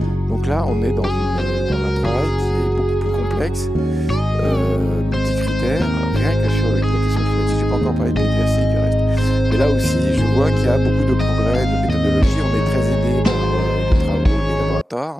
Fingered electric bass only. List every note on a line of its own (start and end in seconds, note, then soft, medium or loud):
0.01 1.66 F#1 medium
1.70 2.02 C#2 medium
2.04 3.71 F#1 medium
3.75 4.07 D#2 medium
4.09 5.75 G#1 medium
5.80 6.11 D#2 medium
6.13 7.78 G#1 medium
7.81 8.13 D#2 medium
8.15 9.80 G#1 medium
9.84 10.16 D#2 medium
10.18 11.84 G#1 medium
11.88 12.20 D#2 medium
12.23 13.88 G#1 medium
13.92 14.24 D#2 medium
14.26 14.81 G#1 loud